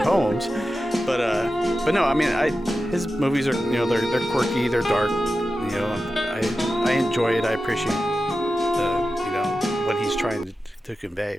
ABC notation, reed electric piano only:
X:1
M:4/4
L:1/16
Q:"Swing 16ths" 1/4=69
K:Bbm
V:1 name="Reed electric piano"
[B,CDFA]6 z [B,CDFAB]4- [B,CDFAB] [A,=A,DE_F_A]3 z | [B,CEFA]6 z [B,CEFB]6 z [B,CEFB]2 | [CDEAf]4- [CDEAf] z [CDEAf]6- [CDEAf] z [CDEFA]2 |]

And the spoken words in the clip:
poems. But uh, but no, I mean, I his movies are you know they're they're quirky, they're dark. You know, I I enjoy it. I appreciate the you know what he's trying to, to convey.